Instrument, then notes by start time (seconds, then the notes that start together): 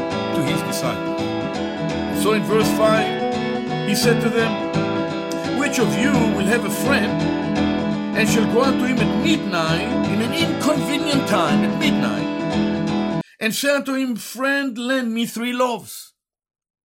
steel-string acoustic guitar
0.00 C#4
0.10 A2 E3 G3 C#4 E4
0.33 G3 C#4 E4
0.46 A2 E3 G3 C#4 E4
0.70 G3 C#4 E4
0.82 E3 G3 C#4 E4
1.06 G3 C#4 E4
1.18 A2 E3 G3 C#4 E4
1.41 G3 C#4 E4
1.54 E2 B2 E3 G#3 D4 E4
1.77 E3 G#3 D4 E4
1.89 E2 B2 E3 G#3 D4 E4
2.12 E3 G#3 D4 E4
2.25 E3 G#3 D4 E4
2.47 E3 G#3 D4 E4
2.60 E2 B2 E3 G#3 D4 E4
2.83 E3 G#3 D4 E4
2.95 B2 D#3 A3 B3 F#4
3.19 A3 B3 F#4
3.32 B2 D#3 A3 B3 F#4
3.55 A3 B3 F#4
3.67 D#3 A3 B3 F#4
3.90 A3 B3 F#4
4.01 B2 D#3 A3 B3 F#4
4.25 A3 B3 F#4
4.37 A2 E3 G3 C#4 E4
4.60 G3 C#4 E4
4.73 A2 E3 G3 C#4 E4
4.95 G3 C#4 E4
5.08 E3 G3 C#4 E4
5.31 G3 C#4 E4
5.44 A2 E3 G3 C#4 E4
5.67 G3 C#4 E4
5.79 E2 B2 E3 G#3 D4 E4
6.01 E3 G#3 D4 E4
6.13 E2 B2 E3 G#3 D4 E4
6.35 E3 G#3 D4 E4
6.48 E3 G#3 D4 E4
6.72 E3 G#3 D4 E4
6.84 E2 B2 E3 G#3 D4 E4
7.07 E3 G#3 D4 E4
7.19 E2 B2 E3 G#3 D4 E4
7.42 E3 G#3 D4 E4
7.55 E2 B2 E3 G#3 D4 E4
7.78 E3 G#3 D4 E4
7.91 E3 G#3 D4 E4
8.13 E3 G#3 D4 E4
8.26 E2 B2 E3 G#3 D4 E4
8.49 E3 G#3 D4 E4
8.62 E2 B2 E3 G#3 D4 E4
8.85 E3 G#3 D4 E4
8.97 E2 B2 E3 G#3 D4 E4
9.20 E3 G#3 D4 E4
9.32 E3 G#3 D4 E4
9.54 E3 G#3 D4 E4
9.66 E2 B2 E3 G#3 D4 E4
9.91 E3 G#3 D4 E4
10.04 A2 E3 G3 C#4 E4
10.26 G3 C#4 E4
10.39 A2 E3 G3 C#4 E4
10.61 G3 C#4 E4
10.74 E3 G3 C#4 E4
10.97 G3 C#4 E4
11.11 A2 E3 G3 C#4 E4
11.33 G3 C#4 E4
11.46 E2 B2 E3 G#3 D4 E4
11.69 E3 G#3 D4 E4
11.81 E2 B2 E3 G#3 D4 E4
12.04 E3 G#3 D4 E4
12.16 E3 G#3 D4 E4
12.39 E3 G#3 D4 E4
12.50 E2 B2 E3 G#3 D4 E4
12.74 E3 G#3 D4 E4
12.87 E2 B2 E3 G#3 D4 E4
13.10 E3 G#3 D4 E4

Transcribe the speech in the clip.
to his disciples. And so in verse 5, he said to them, Which of you will have a friend and shall go unto him at midnight in an inconvenient time at midnight and say unto him, Friend, lend me three loaves